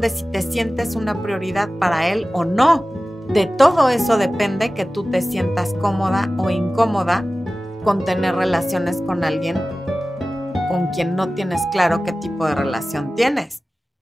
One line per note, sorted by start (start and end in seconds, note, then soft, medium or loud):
0.00 1.11 E2 soft
0.00 0.73 B4 medium
0.38 0.76 E3 soft
0.77 1.11 E3 soft
0.77 1.11 G#3 soft
1.15 3.24 A2 medium
1.15 1.83 A4 medium
1.50 1.86 E3 soft
1.86 2.93 A3 soft
1.86 2.20 D5 medium
2.23 3.29 E3 soft
2.23 3.24 C#5 medium
2.59 3.29 E4 soft
2.95 3.29 A3 soft
3.29 5.37 A2 soft
3.29 3.96 F#4 medium
3.64 4.33 D3 soft
3.98 5.04 B3 soft
3.98 4.32 G#4 medium
4.33 5.41 D3 soft
4.33 5.36 A4 medium
4.70 5.41 D4 soft
5.05 5.40 B3 soft
5.40 7.43 G#2 medium
5.40 6.06 B4 medium
5.74 6.42 E3 soft
6.08 7.12 B3 soft
6.08 6.42 E5 medium
6.43 7.46 E3 soft
6.43 7.42 D5 medium
6.78 7.47 E4 soft
7.13 7.46 B3 soft
7.46 9.49 A2 medium
7.46 7.97 A4 medium
7.82 8.51 E3 soft
8.00 8.17 C#5 medium
8.17 9.20 C#4 soft
8.17 8.50 B4 medium
8.52 9.53 E3 soft
8.52 9.50 C#5 medium
8.87 9.54 E4 soft
9.21 9.54 C#4 medium
9.55 10.53 C#3 medium
9.55 9.70 E5 loud
9.71 9.87 C#5 medium
9.87 10.19 A3 soft
9.87 10.20 D5 medium
10.20 10.52 A3 soft
10.20 10.52 C#4 medium
10.20 10.53 E5 medium
10.55 11.52 D3 medium
10.55 11.51 F#5 medium
10.89 11.22 A3 soft
11.23 11.53 A3 soft
11.23 11.53 F#4 medium
11.54 13.29 E3 medium
11.54 12.47 G#5 medium
11.89 12.57 G#3 medium
12.23 13.26 E4 medium
12.51 12.57 F#5 medium
12.58 13.29 G#3 soft
12.58 13.29 E5 medium
12.94 13.29 G#4 soft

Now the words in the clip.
de si te sientes una prioridad para él o no. De todo eso depende que tú te sientas cómoda o incómoda con tener relaciones con alguien con quien no tienes claro qué tipo de relación tienes.